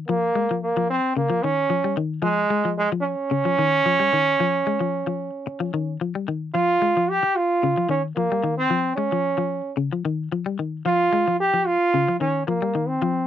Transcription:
0.07 clean electric guitar F3, trombone A#3
0.35 clean electric guitar G#3
0.51 clean electric guitar F3
0.62 trombone A#3
0.77 clean electric guitar F3
0.90 trombone C4
1.17 clean electric guitar C#3, trombone A#3
1.30 clean electric guitar F3
1.43 clean electric guitar D#3, trombone C#4
1.70 clean electric guitar F3
1.84 clean electric guitar G3
1.97 clean electric guitar D#3
2.22 clean electric guitar F3, trombone G#3
2.50 clean electric guitar G#3
2.65 clean electric guitar F3
2.78 trombone G#3
2.92 clean electric guitar F3
3.02 trombone C#4
3.31 clean electric guitar C#3
3.45 clean electric guitar F3
3.59 clean electric guitar D#3
3.86 clean electric guitar F3
4.00 clean electric guitar G3
4.13 clean electric guitar D#3
4.40 clean electric guitar F3
4.67 clean electric guitar G#3
4.81 clean electric guitar F3
5.07 clean electric guitar F3
5.47 muted clean electric guitar stroke
5.60 clean electric guitar F3
5.74 clean electric guitar D#3
6.01 clean electric guitar F3
6.15 clean electric guitar G3
6.28 clean electric guitar D#3
6.54 clean electric guitar F3, trombone F4
6.82 clean electric guitar G#3
6.97 clean electric guitar F3
7.10 trombone G4
7.23 muted clean electric guitar stroke
7.36 trombone F4
7.63 clean electric guitar C#3
7.77 clean electric guitar F3
7.89 clean electric guitar D#3, trombone C#4
8.16 clean electric guitar F3, trombone A#3
8.32 clean electric guitar G3
8.44 clean electric guitar D#3
8.58 trombone C4
8.70 clean electric guitar F3
8.96 clean electric guitar G#3, trombone C#4
9.12 clean electric guitar F3
9.38 clean electric guitar F3
9.77 clean electric guitar C#3
9.92 clean electric guitar F3
10.05 clean electric guitar D#3
10.32 clean electric guitar F3
10.46 clean electric guitar G3
10.59 clean electric guitar D#3
10.85 clean electric guitar F3, trombone F4
11.13 clean electric guitar G#3
11.28 clean electric guitar F3
11.40 trombone G4
11.54 clean electric guitar F3
11.66 trombone F4
11.94 clean electric guitar C#3
12.08 clean electric guitar F3
12.20 clean electric guitar D#3, trombone C#4
12.47 clean electric guitar F3, trombone A#3
12.62 clean electric guitar G3
12.75 clean electric guitar D#3
12.88 trombone C4
13.02 clean electric guitar F3

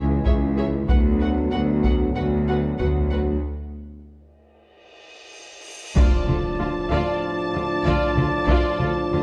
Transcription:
Already playing: cello section C#2, tuba C#2, double bass section C#2, trombone section E3 G#3, french horn section C#4 E4
0.25 tuba C#2, double bass section C#2, cello section C#2, viola section G#4, violin section C#5 E5, taiko
0.56 viola section G#4, violin section C#5 E5
0.88 tuba D2, cello section D2, double bass section D2, trombone section D3 F#3, french horn section B3 F#4, viola section F#4, violin section B4 F#5, taiko
1.20 viola section F#4, violin section B4 F#5
1.51 tuba D2, cello section D2, double bass section D2, viola section F#4, violin section B4 F#5
1.84 viola section F#4, violin section B4 F#5, taiko
2.15 tuba D2, double bass section D2, cello section D2, viola section F#4, violin section B4 F#5
2.47 viola section F#4, violin section B4 F#5
2.79 tuba D2, double bass section D2, cello section D2, viola section F#4, violin section B4 F#5, taiko
3.10 viola section F#4, violin section B4 F#5
3.43 cymbal swell
5.95 double bass section D2, tuba D2, trombone section A2 F3, cello section D3, french horn section D4 F4, viola section F4, trumpet D5, violin section D5 A5, taiko, impact
6.27 double bass section D2, tuba D2, cello section D3, viola section F4, violin section A4, taiko mid
6.58 double bass section D2, tuba D2, cello section D3, viola section F4, violin section F4
6.90 double bass section D2, tuba D2, cello section D3, viola section F4, violin section D5
7.54 double bass section D2, tuba D2, cello section D3, viola section F4, violin section F4
7.84 double bass section D2, tuba D2, cello section D3, viola section F4, violin section D5, taiko
8.15 double bass section D2, tuba D2, cello section D3, viola section F4, violin section A4, taiko mid
8.47 double bass section D2, tuba D2, cello section D3, viola section F4, violin section D5, taiko
8.78 double bass section D2, tuba D2, cello section D3, viola section F4, violin section A4, taiko mid
9.11 double bass section D2, tuba D2, cello section D3, viola section F4, violin section F4

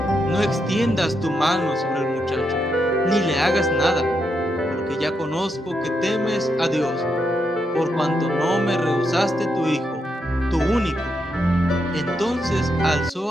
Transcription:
Already playing: harp C3 G3 C4
0.00 harp E4
0.07 double bass section G1, cello section G2, harp G2, french horn section G3, clarinet G4, oboe G4, flute section C5, violin section C5, music box G5
0.19 harp E3
0.29 harp G3
0.38 harp E4
0.47 cello section C3, viola section G3 C4, violin section E4, harp C5
0.57 harp G4
0.66 cello section B2, harp E5
0.76 harp C6
0.85 double bass section G1, harp G2, cello section A2, viola section G3 B3, violin section D4
0.96 harp D3
1.04 cello section G2, harp C3 G3, clarinet G4
1.11 harp G3
1.15 harp D4 E4
1.20 bassoon C3, clarinet E4, harp C5, oboe C5
1.24 flute section G5
1.61 clarinet A4
1.98 clarinet G4
2.18 harp F2
2.22 harp A3
2.27 harp F4
2.31 harp D5
2.36 bassoon F3, clarinet A4, oboe D5, flute section F5
2.73 clarinet B4
2.92 clarinet G4
3.10 clarinet A4
3.28 harp E2
3.33 harp G3
3.38 harp G4
3.42 harp C5
3.46 bassoon E3, clarinet C5, oboe C5, flute section G5
3.83 clarinet B4
4.02 harp F2, clarinet G4
4.07 harp A3
4.11 harp F4
4.16 harp C5
4.20 bassoon F3, clarinet A4, flute section F5
4.40 harp G2
4.44 harp B3
4.49 harp D4
4.53 harp G4
4.58 bassoon G3, clarinet A4, oboe B4, flute section D5
4.89 clarinet A4
4.95 clarinet G4
5.51 harp C3, clarinet G4
5.57 harp C4
5.61 harp E4
5.66 harp G4
5.70 bassoon C3, clarinet E4, oboe C5, flute section E5
6.07 clarinet A4
6.44 clarinet G4
6.64 harp F3
6.68 harp A3
6.72 harp D4, clarinet B4
6.77 harp A4, flute section F5
6.81 bassoon F3, clarinet A4, oboe D5
7.18 clarinet B4
7.56 clarinet A4
7.74 harp E3, clarinet G4
7.78 harp C4
7.83 harp E4, clarinet F4
7.87 harp G4
7.92 bassoon E3, clarinet E4, oboe C5, flute section G5
8.11 harp F3
8.16 harp C4
8.20 harp D4
8.25 harp F4, clarinet A4, oboe D5, flute section F5
8.29 bassoon F3
8.49 harp B2
8.53 harp G3
8.58 harp D4
8.62 bassoon B2, harp G4, oboe D5, flute section G5
8.67 clarinet F4
8.87 harp C3
8.92 harp G3
8.96 harp C4
9.01 clarinet E4, harp G4
9.05 bassoon C3, oboe C5, flute section G5
9.45 oboe C5
9.64 oboe E5
9.84 oboe D5
10.04 harp C3, oboe G4
10.09 harp G3
10.13 harp E4
10.17 oboe E4, harp G4
10.22 double bass section C2, cello section C3
10.41 oboe G4
10.59 viola section G3 E4, violin section C4 E5, oboe A4
10.95 viola section G3 E4, violin section E4 E5, oboe G4
11.15 harp F2
11.20 harp F3
11.24 harp D4
11.29 harp D5
11.33 double bass section F1, cello section F2, violin section D4, oboe A4
11.69 viola section F3 A4, violin section D4 D5, oboe B4
12.06 viola section F3 A4, violin section C4 D5, oboe A4
12.25 harp E2
12.29 harp G3
12.34 harp G4, oboe D5
12.38 harp C5
12.42 double bass section E1, cello section E2, oboe C5
12.78 viola section G3 G4, violin section D4 G5, oboe B4
12.98 harp F2
13.03 harp C4

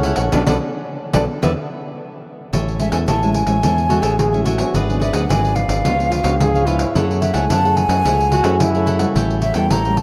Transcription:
Already playing: fingered electric bass C#2, nylon-string guitar C#3 A3 E4 G#4, trombone C#4
0.03 cavaquinho E4 A4 C#5 F#5, pandeiro
0.16 fingered electric bass A#1, nylon-string guitar D4 A4 C#5, cavaquinho A4 C#5 F#5, pandeiro
0.32 fingered electric bass B1, nylon-string guitar B3 D4 F#4, trombone D4, cavaquinho A4 B4 D5, pandeiro
0.47 fingered electric bass B1, nylon-string guitar B3 D4 F#4, trombone D4, cavaquinho A4 B4 D5, pandeiro
1.13 fingered electric bass B1, nylon-string guitar B3 D4 F#4, trombone D4, cavaquinho A4 B4 D5, pandeiro
1.42 fingered electric bass E2, trombone B3, nylon-string guitar B3 D4 E4, cavaquinho B4 D5 E5, pandeiro
2.53 fingered electric bass A1, nylon-string guitar A2, cavaquinho A4 C#5 E5 G#5, pandeiro
2.68 pandeiro
2.79 nylon-string guitar G#3 C#4 E4, cavaquinho A4 C#5 E5 G#5, flute E5, pandeiro
2.92 fingered electric bass E2, cavaquinho A4 C#5 E5 G#5, flute G#5, pandeiro
3.08 fingered electric bass A1, nylon-string guitar E3, cavaquinho A4 C#5 E5 G#5, flute A5, pandeiro
3.23 nylon-string guitar G#3 C#4 E4, cavaquinho C#5 E5 G#5, pandeiro
3.33 flute G#5, pandeiro
3.47 fingered electric bass A1, nylon-string guitar G#3 C#4 E4, cavaquinho C#5 E5 G#5, pandeiro
3.63 fingered electric bass E2, nylon-string guitar A2 G#3 C#4 E4, cavaquinho A4 C#5 E5 G#5, pandeiro
3.78 pandeiro
3.89 nylon-string guitar G#3 C#4 E4, trombone F#4, cavaquinho A4 C#5 E5 G#5, pandeiro
4.02 fingered electric bass A1, trombone G#4, cavaquinho A4 C#5 E5 G#5, pandeiro
4.19 nylon-string guitar E3, trombone G#4, pandeiro
4.33 nylon-string guitar G#3 C#4 E4, cavaquinho C#5 E5 G#5, pandeiro
4.45 trombone F#4, cavaquinho A4 C#5 E5 G#5, pandeiro
4.58 nylon-string guitar F#3 B3 D4, cavaquinho C#5 E5 G#5, pandeiro
4.74 fingered electric bass G#1, nylon-string guitar G#2, cavaquinho F#4 G#4 B4 D5, pandeiro
4.88 nylon-string guitar F#3 B3 D4, pandeiro
5.00 cavaquinho F#4 G#4 B4 D5, flute E5, pandeiro
5.13 fingered electric bass D2, nylon-string guitar F#3 B3 D4, cavaquinho F#4 G#4 B4 D5, flute F#5, pandeiro
5.29 fingered electric bass G#1, nylon-string guitar G#2, cavaquinho F#4 G#4 B4 D5, flute G#5, pandeiro
5.44 cavaquinho G#4 B4 D5, pandeiro
5.56 nylon-string guitar F#3 B3 D4, flute F5, pandeiro
5.68 fingered electric bass G#1, cavaquinho G#4 B4 D5, pandeiro
5.84 fingered electric bass C#2, nylon-string guitar C#3 F3 B3 D4, cavaquinho F4 B4 C#5 F5, pandeiro
5.99 nylon-string guitar F3 B3 D4, pandeiro
6.10 cavaquinho F4 B4 C#5 F5, trombone F4, pandeiro
6.22 fingered electric bass C#2, nylon-string guitar F3 B3 D4, cavaquinho F4 B4 C#5 F5, trombone F#4, pandeiro
6.39 nylon-string guitar G#2, trombone G#4, pandeiro
6.55 cavaquinho B4 C#5 F5, pandeiro
6.66 nylon-string guitar F3 B3 D4, trombone E4, cavaquinho F4 B4 C#5 F5, pandeiro
6.79 cavaquinho B4 C#5 F5, pandeiro
6.95 fingered electric bass F#2, nylon-string guitar F#3 A3 E4 G#4, cavaquinho E4 A4 C#5 F#5, pandeiro
7.11 pandeiro
7.21 cavaquinho E4 A4 C#5 F#5, flute E5, pandeiro
7.33 fingered electric bass C#2, nylon-string guitar A3 E4 G#4, cavaquinho E4 A4 C#5 F#5, flute G#5, pandeiro
7.50 fingered electric bass F#2, nylon-string guitar C#3, cavaquinho E4 A4 C#5 F#5, flute A5, pandeiro
7.64 nylon-string guitar A3 E4 G#4, cavaquinho A4 C#5 F#5, pandeiro
7.76 flute G#5, pandeiro
7.89 fingered electric bass F#2, cavaquinho A4 C#5 F#5, pandeiro
8.05 fingered electric bass C#2, nylon-string guitar F#3 A3 E4 G#4, cavaquinho E4 A4 C#5 F#5, pandeiro
8.20 pandeiro
8.32 cavaquinho E4 A4 C#5 F#5, trombone F#4, pandeiro
8.44 fingered electric bass F#2, nylon-string guitar A3 E4 G#4, cavaquinho E4 A4 C#5 F#5, pandeiro
8.60 nylon-string guitar C#3, trombone E4, pandeiro
8.74 nylon-string guitar A3 E4 G#4, cavaquinho A4 C#5 F#5, pandeiro
8.86 cavaquinho E4 A4 C#5 F#5, pandeiro
8.99 nylon-string guitar G3 A#3 C#4, cavaquinho A4 C#5 F#5, pandeiro
9.15 fingered electric bass A1, nylon-string guitar A2, cavaquinho E4 A4 C#5 G5, pandeiro
9.30 pandeiro
9.41 cavaquinho E4 A4 C#5 G5, flute E5, pandeiro
9.54 fingered electric bass E2, nylon-string guitar G3 A#3 C#4, cavaquinho E4 A4 C#5 G5, flute G5, pandeiro
9.70 fingered electric bass A1, nylon-string guitar E3, cavaquinho E4 A4 C#5 G5, flute A#5, pandeiro
9.85 nylon-string guitar G3 A#3 C#4, cavaquinho A4 C#5 G5, pandeiro
9.97 flute A5, pandeiro

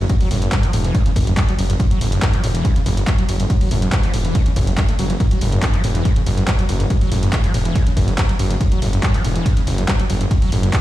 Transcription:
0.10 acid bass F#2, kick, closed hi-hat, ride
0.21 acid bass F#3, open hi-hat, ride
0.31 detuned saw bass F#1, acid bass A2, open hi-hat, ride
0.42 acid bass F#2, closed hi-hat, ride
0.52 acid bass G2, kick, clap, closed hi-hat, ride
0.63 acid bass F#3, closed hi-hat, ride
0.73 detuned saw bass E1, acid bass A2, open hi-hat, ride
0.84 acid bass E3, closed hi-hat, ride
0.95 acid bass F#2, kick, closed hi-hat, ride
1.06 acid bass C#3, closed hi-hat, ride
1.16 detuned saw bass F#1, acid bass F#2, kick, open hi-hat, ride
1.27 acid bass F#2, closed hi-hat, ride
1.37 acid bass F#3, kick, clap, closed hi-hat, ride
1.48 acid bass F#3, closed hi-hat, ride
1.58 detuned saw bass F#1, acid bass F#2, open hi-hat, ride
1.70 acid bass F#2, closed hi-hat, ride
1.80 acid bass F#2, kick, closed hi-hat, ride
1.91 acid bass F#3, closed hi-hat, ride
2.01 detuned saw bass F#1, acid bass A2, open hi-hat, ride
2.12 acid bass F#2, closed hi-hat, ride
2.22 acid bass G2, kick, clap, closed hi-hat, ride
2.33 acid bass F#3, clap, closed hi-hat, ride
2.43 detuned saw bass E1, acid bass A2, open hi-hat, ride
2.55 acid bass E3, closed hi-hat, ride
2.65 acid bass F#2, kick, closed hi-hat, ride
2.76 acid bass C#3, closed hi-hat, ride
2.86 detuned saw bass F#1, acid bass F#2, open hi-hat, ride
2.97 acid bass F#2, closed hi-hat, ride
3.07 acid bass F#3, kick, clap, closed hi-hat, ride
3.18 acid bass F#3, closed hi-hat, ride
3.29 detuned saw bass F#1, acid bass F#2, open hi-hat, ride
3.40 acid bass F#2, closed hi-hat, ride
3.50 acid bass F#2, kick, closed hi-hat, ride
3.61 acid bass F#3, open hi-hat, ride
3.71 detuned saw bass F#1, acid bass A2, open hi-hat, ride
3.82 acid bass F#2, closed hi-hat, ride
3.92 acid bass G2, kick, clap, closed hi-hat, ride
4.03 acid bass F#3, clap, closed hi-hat, ride
4.14 detuned saw bass E1, acid bass A2, open hi-hat, ride
4.25 acid bass E3, closed hi-hat, ride
4.35 acid bass F#2, kick, closed hi-hat, ride
4.46 acid bass C#3, closed hi-hat, ride
4.56 detuned saw bass F#1, acid bass A2, kick, open hi-hat, ride
4.67 acid bass F#2, closed hi-hat, ride
4.78 acid bass F#2, kick, clap, closed hi-hat, ride
4.89 acid bass A3, closed hi-hat, ride
4.99 detuned saw bass F#1, acid bass F#3, open hi-hat, ride
5.10 acid bass E3, closed hi-hat, ride
5.20 acid bass F#2, kick, closed hi-hat, ride
5.31 acid bass F#3, closed hi-hat, ride
5.41 detuned saw bass F#1, acid bass A2, open hi-hat, ride
5.52 acid bass F#2, closed hi-hat, ride
5.63 acid bass G2, kick, clap, closed hi-hat, ride
5.74 acid bass F#3, clap, closed hi-hat, ride
5.84 detuned saw bass E1, acid bass A2, open hi-hat, ride
5.95 acid bass E3, closed hi-hat, ride
6.05 acid bass F#2, kick, closed hi-hat, ride
6.16 acid bass C#3, closed hi-hat, ride
6.26 detuned saw bass F#1, acid bass F#2, open hi-hat, ride
6.37 acid bass F#2, closed hi-hat, ride
6.48 acid bass F#3, kick, clap, closed hi-hat, ride
6.59 acid bass F#3, closed hi-hat, ride
6.69 detuned saw bass F#1, acid bass F#2, open hi-hat, ride
6.80 acid bass F#2, closed hi-hat, ride
6.90 acid bass F#2, kick, closed hi-hat, ride
7.01 acid bass F#3, open hi-hat, ride
7.12 detuned saw bass F#1, acid bass A2, open hi-hat, ride
7.23 acid bass F#2, closed hi-hat, ride
7.33 acid bass G2, kick, clap, closed hi-hat, ride
7.44 acid bass F#3, closed hi-hat, ride
7.54 detuned saw bass E1, acid bass A2, open hi-hat, ride
7.65 acid bass E3, closed hi-hat, ride
7.75 acid bass F#2, kick, closed hi-hat, ride
7.86 acid bass C#3, closed hi-hat, ride
7.97 detuned saw bass F#1, acid bass F#2, kick, open hi-hat, ride
8.08 acid bass F#2, closed hi-hat, ride
8.18 acid bass F#3, kick, clap, closed hi-hat, ride
8.29 acid bass F#3, closed hi-hat, ride
8.39 detuned saw bass F#1, acid bass F#2, open hi-hat, ride
8.50 acid bass F#2, closed hi-hat, ride
8.61 acid bass F#2, kick, closed hi-hat, ride
8.72 acid bass F#3, closed hi-hat, ride
8.82 detuned saw bass F#1, acid bass A2, open hi-hat, ride
8.93 acid bass F#2, closed hi-hat, ride
9.03 acid bass G2, kick, clap, closed hi-hat, ride
9.14 acid bass F#3, clap, closed hi-hat, ride
9.24 detuned saw bass E1, acid bass A2, open hi-hat, ride
9.36 acid bass E3, closed hi-hat, ride
9.46 acid bass F#2, kick, closed hi-hat, ride
9.57 acid bass C#3, closed hi-hat, ride
9.67 detuned saw bass F#1, acid bass F#2, open hi-hat, ride
9.78 acid bass F#2, closed hi-hat, ride
9.88 acid bass F#3, kick, clap, closed hi-hat, ride
9.99 acid bass F#3, closed hi-hat, ride
10.10 detuned saw bass F#1, acid bass F#2, open hi-hat, ride
10.21 acid bass F#2, closed hi-hat, ride
10.31 acid bass F#2, kick, closed hi-hat, ride
10.42 acid bass F#3, open hi-hat, ride
10.52 detuned saw bass F#1, acid bass A2, open hi-hat, ride
10.63 acid bass F#2, closed hi-hat, ride
10.73 acid bass G2, kick, clap, closed hi-hat, ride

